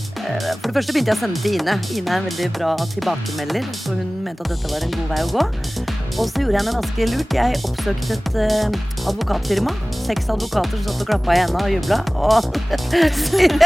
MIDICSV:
0, 0, Header, 1, 3, 480
1, 0, Start_track
1, 0, Tempo, 476190
1, 646, Time_signature, 4, 2, 24, 8
1, 13735, End_track
2, 0, Start_track
2, 0, Title_t, "Analog synth bass"
2, 0, Program_c, 0, 38
2, 4486, Note_on_c, 0, 35, 99
2, 4772, Note_off_c, 0, 35, 0
2, 4848, Note_on_c, 0, 35, 85
2, 4920, Note_off_c, 0, 35, 0
2, 5206, Note_on_c, 0, 35, 95
2, 5355, Note_off_c, 0, 35, 0
2, 5446, Note_on_c, 0, 35, 90
2, 5732, Note_off_c, 0, 35, 0
2, 5808, Note_on_c, 0, 35, 80
2, 5880, Note_off_c, 0, 35, 0
2, 6048, Note_on_c, 0, 35, 83
2, 6333, Note_off_c, 0, 35, 0
2, 6406, Note_on_c, 0, 35, 95
2, 6692, Note_off_c, 0, 35, 0
2, 6769, Note_on_c, 0, 35, 84
2, 6840, Note_off_c, 0, 35, 0
2, 7126, Note_on_c, 0, 35, 94
2, 7275, Note_off_c, 0, 35, 0
2, 7366, Note_on_c, 0, 35, 88
2, 7652, Note_off_c, 0, 35, 0
2, 7728, Note_on_c, 0, 35, 80
2, 7800, Note_off_c, 0, 35, 0
2, 7968, Note_on_c, 0, 35, 89
2, 8253, Note_off_c, 0, 35, 0
2, 8326, Note_on_c, 0, 35, 99
2, 8612, Note_off_c, 0, 35, 0
2, 8688, Note_on_c, 0, 35, 83
2, 8760, Note_off_c, 0, 35, 0
2, 9045, Note_on_c, 0, 35, 95
2, 9194, Note_off_c, 0, 35, 0
2, 9286, Note_on_c, 0, 35, 90
2, 9572, Note_off_c, 0, 35, 0
2, 9648, Note_on_c, 0, 35, 81
2, 9720, Note_off_c, 0, 35, 0
2, 9888, Note_on_c, 0, 35, 88
2, 10172, Note_off_c, 0, 35, 0
2, 10246, Note_on_c, 0, 35, 98
2, 10532, Note_off_c, 0, 35, 0
2, 10607, Note_on_c, 0, 35, 84
2, 10680, Note_off_c, 0, 35, 0
2, 10965, Note_on_c, 0, 35, 96
2, 11114, Note_off_c, 0, 35, 0
2, 11206, Note_on_c, 0, 35, 90
2, 11492, Note_off_c, 0, 35, 0
2, 11568, Note_on_c, 0, 35, 81
2, 11640, Note_off_c, 0, 35, 0
2, 11808, Note_on_c, 0, 30, 96
2, 12093, Note_off_c, 0, 30, 0
2, 12166, Note_on_c, 0, 35, 94
2, 12452, Note_off_c, 0, 35, 0
2, 12528, Note_on_c, 0, 35, 85
2, 12600, Note_off_c, 0, 35, 0
2, 12885, Note_on_c, 0, 35, 96
2, 13034, Note_off_c, 0, 35, 0
2, 13126, Note_on_c, 0, 35, 90
2, 13413, Note_off_c, 0, 35, 0
2, 13489, Note_on_c, 0, 35, 80
2, 13560, Note_off_c, 0, 35, 0
2, 13735, End_track
3, 0, Start_track
3, 0, Title_t, "Drums"
3, 49, Note_on_c, 9, 42, 53
3, 150, Note_off_c, 9, 42, 0
3, 166, Note_on_c, 9, 36, 114
3, 166, Note_on_c, 9, 38, 109
3, 166, Note_on_c, 9, 42, 54
3, 266, Note_off_c, 9, 38, 0
3, 266, Note_off_c, 9, 42, 0
3, 267, Note_off_c, 9, 36, 0
3, 288, Note_on_c, 9, 45, 95
3, 389, Note_off_c, 9, 45, 0
3, 405, Note_on_c, 9, 46, 100
3, 506, Note_off_c, 9, 46, 0
3, 529, Note_on_c, 9, 42, 54
3, 629, Note_off_c, 9, 42, 0
3, 646, Note_on_c, 9, 36, 115
3, 646, Note_on_c, 9, 42, 54
3, 646, Note_on_c, 9, 45, 93
3, 747, Note_off_c, 9, 36, 0
3, 747, Note_off_c, 9, 42, 0
3, 747, Note_off_c, 9, 45, 0
3, 885, Note_on_c, 9, 46, 100
3, 986, Note_off_c, 9, 46, 0
3, 1009, Note_on_c, 9, 42, 55
3, 1009, Note_on_c, 9, 45, 91
3, 1109, Note_off_c, 9, 42, 0
3, 1109, Note_off_c, 9, 45, 0
3, 1126, Note_on_c, 9, 36, 108
3, 1126, Note_on_c, 9, 38, 112
3, 1126, Note_on_c, 9, 42, 57
3, 1227, Note_off_c, 9, 36, 0
3, 1227, Note_off_c, 9, 38, 0
3, 1227, Note_off_c, 9, 42, 0
3, 1365, Note_on_c, 9, 45, 92
3, 1365, Note_on_c, 9, 46, 102
3, 1466, Note_off_c, 9, 45, 0
3, 1466, Note_off_c, 9, 46, 0
3, 1489, Note_on_c, 9, 42, 59
3, 1590, Note_off_c, 9, 42, 0
3, 1606, Note_on_c, 9, 36, 114
3, 1606, Note_on_c, 9, 42, 59
3, 1707, Note_off_c, 9, 36, 0
3, 1707, Note_off_c, 9, 42, 0
3, 1729, Note_on_c, 9, 38, 36
3, 1729, Note_on_c, 9, 45, 92
3, 1830, Note_off_c, 9, 38, 0
3, 1830, Note_off_c, 9, 45, 0
3, 1846, Note_on_c, 9, 46, 100
3, 1946, Note_off_c, 9, 46, 0
3, 1969, Note_on_c, 9, 42, 57
3, 2070, Note_off_c, 9, 42, 0
3, 2086, Note_on_c, 9, 36, 111
3, 2086, Note_on_c, 9, 38, 116
3, 2086, Note_on_c, 9, 42, 57
3, 2086, Note_on_c, 9, 45, 98
3, 2187, Note_off_c, 9, 36, 0
3, 2187, Note_off_c, 9, 38, 0
3, 2187, Note_off_c, 9, 42, 0
3, 2187, Note_off_c, 9, 45, 0
3, 2326, Note_on_c, 9, 46, 102
3, 2427, Note_off_c, 9, 46, 0
3, 2449, Note_on_c, 9, 42, 57
3, 2449, Note_on_c, 9, 45, 94
3, 2550, Note_off_c, 9, 42, 0
3, 2550, Note_off_c, 9, 45, 0
3, 2566, Note_on_c, 9, 36, 117
3, 2566, Note_on_c, 9, 42, 58
3, 2667, Note_off_c, 9, 36, 0
3, 2667, Note_off_c, 9, 42, 0
3, 2805, Note_on_c, 9, 45, 92
3, 2805, Note_on_c, 9, 46, 105
3, 2906, Note_off_c, 9, 45, 0
3, 2906, Note_off_c, 9, 46, 0
3, 2929, Note_on_c, 9, 42, 58
3, 3030, Note_off_c, 9, 42, 0
3, 3046, Note_on_c, 9, 36, 114
3, 3046, Note_on_c, 9, 38, 119
3, 3046, Note_on_c, 9, 42, 60
3, 3146, Note_off_c, 9, 36, 0
3, 3147, Note_off_c, 9, 38, 0
3, 3147, Note_off_c, 9, 42, 0
3, 3169, Note_on_c, 9, 45, 94
3, 3270, Note_off_c, 9, 45, 0
3, 3286, Note_on_c, 9, 46, 103
3, 3387, Note_off_c, 9, 46, 0
3, 3409, Note_on_c, 9, 42, 58
3, 3509, Note_off_c, 9, 42, 0
3, 3526, Note_on_c, 9, 36, 116
3, 3526, Note_on_c, 9, 42, 60
3, 3526, Note_on_c, 9, 45, 90
3, 3626, Note_off_c, 9, 36, 0
3, 3626, Note_off_c, 9, 42, 0
3, 3626, Note_off_c, 9, 45, 0
3, 3649, Note_on_c, 9, 38, 38
3, 3750, Note_off_c, 9, 38, 0
3, 3766, Note_on_c, 9, 46, 101
3, 3867, Note_off_c, 9, 46, 0
3, 3889, Note_on_c, 9, 42, 59
3, 3889, Note_on_c, 9, 45, 94
3, 3990, Note_off_c, 9, 42, 0
3, 3990, Note_off_c, 9, 45, 0
3, 4486, Note_on_c, 9, 36, 116
3, 4487, Note_on_c, 9, 42, 59
3, 4487, Note_on_c, 9, 49, 100
3, 4587, Note_off_c, 9, 36, 0
3, 4587, Note_off_c, 9, 42, 0
3, 4587, Note_off_c, 9, 49, 0
3, 4726, Note_on_c, 9, 46, 106
3, 4827, Note_off_c, 9, 46, 0
3, 4850, Note_on_c, 9, 42, 57
3, 4951, Note_off_c, 9, 42, 0
3, 4966, Note_on_c, 9, 36, 116
3, 4967, Note_on_c, 9, 38, 121
3, 4967, Note_on_c, 9, 42, 58
3, 5067, Note_off_c, 9, 36, 0
3, 5068, Note_off_c, 9, 38, 0
3, 5068, Note_off_c, 9, 42, 0
3, 5206, Note_on_c, 9, 46, 101
3, 5307, Note_off_c, 9, 46, 0
3, 5329, Note_on_c, 9, 42, 59
3, 5430, Note_off_c, 9, 42, 0
3, 5446, Note_on_c, 9, 36, 125
3, 5447, Note_on_c, 9, 42, 60
3, 5547, Note_off_c, 9, 36, 0
3, 5548, Note_off_c, 9, 42, 0
3, 5570, Note_on_c, 9, 38, 37
3, 5670, Note_off_c, 9, 38, 0
3, 5686, Note_on_c, 9, 45, 75
3, 5686, Note_on_c, 9, 46, 109
3, 5787, Note_off_c, 9, 45, 0
3, 5787, Note_off_c, 9, 46, 0
3, 5809, Note_on_c, 9, 42, 60
3, 5910, Note_off_c, 9, 42, 0
3, 5926, Note_on_c, 9, 36, 120
3, 5926, Note_on_c, 9, 38, 123
3, 5926, Note_on_c, 9, 42, 60
3, 6027, Note_off_c, 9, 36, 0
3, 6027, Note_off_c, 9, 38, 0
3, 6027, Note_off_c, 9, 42, 0
3, 6050, Note_on_c, 9, 45, 91
3, 6151, Note_off_c, 9, 45, 0
3, 6167, Note_on_c, 9, 46, 105
3, 6267, Note_off_c, 9, 46, 0
3, 6290, Note_on_c, 9, 42, 60
3, 6390, Note_off_c, 9, 42, 0
3, 6406, Note_on_c, 9, 36, 123
3, 6407, Note_on_c, 9, 42, 57
3, 6507, Note_off_c, 9, 36, 0
3, 6508, Note_off_c, 9, 42, 0
3, 6647, Note_on_c, 9, 46, 112
3, 6747, Note_off_c, 9, 46, 0
3, 6770, Note_on_c, 9, 42, 56
3, 6870, Note_off_c, 9, 42, 0
3, 6886, Note_on_c, 9, 36, 122
3, 6887, Note_on_c, 9, 38, 127
3, 6887, Note_on_c, 9, 42, 56
3, 6987, Note_off_c, 9, 36, 0
3, 6987, Note_off_c, 9, 38, 0
3, 6987, Note_off_c, 9, 42, 0
3, 7127, Note_on_c, 9, 46, 113
3, 7228, Note_off_c, 9, 46, 0
3, 7250, Note_on_c, 9, 42, 56
3, 7351, Note_off_c, 9, 42, 0
3, 7367, Note_on_c, 9, 36, 126
3, 7367, Note_on_c, 9, 42, 56
3, 7467, Note_off_c, 9, 36, 0
3, 7467, Note_off_c, 9, 42, 0
3, 7489, Note_on_c, 9, 38, 39
3, 7590, Note_off_c, 9, 38, 0
3, 7606, Note_on_c, 9, 45, 76
3, 7606, Note_on_c, 9, 46, 110
3, 7707, Note_off_c, 9, 45, 0
3, 7707, Note_off_c, 9, 46, 0
3, 7729, Note_on_c, 9, 42, 59
3, 7830, Note_off_c, 9, 42, 0
3, 7846, Note_on_c, 9, 36, 122
3, 7847, Note_on_c, 9, 38, 127
3, 7847, Note_on_c, 9, 42, 59
3, 7947, Note_off_c, 9, 36, 0
3, 7947, Note_off_c, 9, 38, 0
3, 7947, Note_off_c, 9, 42, 0
3, 8086, Note_on_c, 9, 45, 90
3, 8086, Note_on_c, 9, 46, 108
3, 8187, Note_off_c, 9, 45, 0
3, 8187, Note_off_c, 9, 46, 0
3, 8209, Note_on_c, 9, 42, 59
3, 8310, Note_off_c, 9, 42, 0
3, 8326, Note_on_c, 9, 36, 127
3, 8326, Note_on_c, 9, 42, 55
3, 8427, Note_off_c, 9, 36, 0
3, 8427, Note_off_c, 9, 42, 0
3, 8565, Note_on_c, 9, 46, 116
3, 8666, Note_off_c, 9, 46, 0
3, 8688, Note_on_c, 9, 42, 52
3, 8789, Note_off_c, 9, 42, 0
3, 8805, Note_on_c, 9, 38, 120
3, 8805, Note_on_c, 9, 42, 55
3, 8806, Note_on_c, 9, 36, 124
3, 8906, Note_off_c, 9, 38, 0
3, 8906, Note_off_c, 9, 42, 0
3, 8907, Note_off_c, 9, 36, 0
3, 9044, Note_on_c, 9, 46, 112
3, 9145, Note_off_c, 9, 46, 0
3, 9168, Note_on_c, 9, 42, 56
3, 9269, Note_off_c, 9, 42, 0
3, 9285, Note_on_c, 9, 42, 54
3, 9286, Note_on_c, 9, 36, 127
3, 9386, Note_off_c, 9, 42, 0
3, 9387, Note_off_c, 9, 36, 0
3, 9408, Note_on_c, 9, 38, 37
3, 9509, Note_off_c, 9, 38, 0
3, 9525, Note_on_c, 9, 45, 79
3, 9525, Note_on_c, 9, 46, 110
3, 9625, Note_off_c, 9, 45, 0
3, 9625, Note_off_c, 9, 46, 0
3, 9648, Note_on_c, 9, 42, 55
3, 9749, Note_off_c, 9, 42, 0
3, 9765, Note_on_c, 9, 38, 120
3, 9765, Note_on_c, 9, 42, 54
3, 9766, Note_on_c, 9, 36, 126
3, 9866, Note_off_c, 9, 38, 0
3, 9866, Note_off_c, 9, 42, 0
3, 9867, Note_off_c, 9, 36, 0
3, 9888, Note_on_c, 9, 45, 90
3, 9989, Note_off_c, 9, 45, 0
3, 10004, Note_on_c, 9, 46, 110
3, 10105, Note_off_c, 9, 46, 0
3, 10128, Note_on_c, 9, 42, 54
3, 10228, Note_off_c, 9, 42, 0
3, 10245, Note_on_c, 9, 42, 52
3, 10246, Note_on_c, 9, 36, 126
3, 10346, Note_off_c, 9, 42, 0
3, 10347, Note_off_c, 9, 36, 0
3, 10485, Note_on_c, 9, 46, 113
3, 10585, Note_off_c, 9, 46, 0
3, 10608, Note_on_c, 9, 42, 51
3, 10709, Note_off_c, 9, 42, 0
3, 10725, Note_on_c, 9, 38, 113
3, 10725, Note_on_c, 9, 42, 53
3, 10726, Note_on_c, 9, 36, 119
3, 10825, Note_off_c, 9, 38, 0
3, 10825, Note_off_c, 9, 42, 0
3, 10827, Note_off_c, 9, 36, 0
3, 10965, Note_on_c, 9, 46, 105
3, 11065, Note_off_c, 9, 46, 0
3, 11088, Note_on_c, 9, 42, 54
3, 11188, Note_off_c, 9, 42, 0
3, 11205, Note_on_c, 9, 42, 54
3, 11206, Note_on_c, 9, 36, 126
3, 11306, Note_off_c, 9, 42, 0
3, 11307, Note_off_c, 9, 36, 0
3, 11329, Note_on_c, 9, 38, 38
3, 11430, Note_off_c, 9, 38, 0
3, 11446, Note_on_c, 9, 45, 80
3, 11446, Note_on_c, 9, 46, 109
3, 11547, Note_off_c, 9, 45, 0
3, 11547, Note_off_c, 9, 46, 0
3, 11570, Note_on_c, 9, 42, 55
3, 11670, Note_off_c, 9, 42, 0
3, 11686, Note_on_c, 9, 36, 122
3, 11686, Note_on_c, 9, 38, 120
3, 11686, Note_on_c, 9, 42, 54
3, 11787, Note_off_c, 9, 36, 0
3, 11787, Note_off_c, 9, 38, 0
3, 11787, Note_off_c, 9, 42, 0
3, 11926, Note_on_c, 9, 45, 98
3, 11926, Note_on_c, 9, 46, 109
3, 12027, Note_off_c, 9, 45, 0
3, 12027, Note_off_c, 9, 46, 0
3, 12049, Note_on_c, 9, 42, 54
3, 12150, Note_off_c, 9, 42, 0
3, 12166, Note_on_c, 9, 36, 121
3, 12167, Note_on_c, 9, 42, 54
3, 12267, Note_off_c, 9, 36, 0
3, 12267, Note_off_c, 9, 42, 0
3, 12405, Note_on_c, 9, 46, 108
3, 12506, Note_off_c, 9, 46, 0
3, 12529, Note_on_c, 9, 42, 54
3, 12630, Note_off_c, 9, 42, 0
3, 12646, Note_on_c, 9, 36, 112
3, 12646, Note_on_c, 9, 38, 115
3, 12646, Note_on_c, 9, 42, 53
3, 12747, Note_off_c, 9, 36, 0
3, 12747, Note_off_c, 9, 38, 0
3, 12747, Note_off_c, 9, 42, 0
3, 12885, Note_on_c, 9, 46, 108
3, 12986, Note_off_c, 9, 46, 0
3, 13009, Note_on_c, 9, 42, 54
3, 13110, Note_off_c, 9, 42, 0
3, 13125, Note_on_c, 9, 42, 54
3, 13126, Note_on_c, 9, 36, 125
3, 13226, Note_off_c, 9, 42, 0
3, 13227, Note_off_c, 9, 36, 0
3, 13248, Note_on_c, 9, 38, 36
3, 13349, Note_off_c, 9, 38, 0
3, 13365, Note_on_c, 9, 45, 84
3, 13365, Note_on_c, 9, 46, 106
3, 13466, Note_off_c, 9, 45, 0
3, 13466, Note_off_c, 9, 46, 0
3, 13489, Note_on_c, 9, 42, 54
3, 13590, Note_off_c, 9, 42, 0
3, 13605, Note_on_c, 9, 38, 114
3, 13605, Note_on_c, 9, 42, 55
3, 13607, Note_on_c, 9, 36, 116
3, 13706, Note_off_c, 9, 38, 0
3, 13706, Note_off_c, 9, 42, 0
3, 13707, Note_off_c, 9, 36, 0
3, 13735, End_track
0, 0, End_of_file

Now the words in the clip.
For det første begynte jeg å sende til Ine. Ine er en veldig bra tilbakemelder, så hun mente at dette var en god vei å gå. Og så gjorde jeg noe ganske lurt. Jeg oppsøkte et eh, advokatfirma. Seks advokater som satt og klappa i hendene og jubla. Og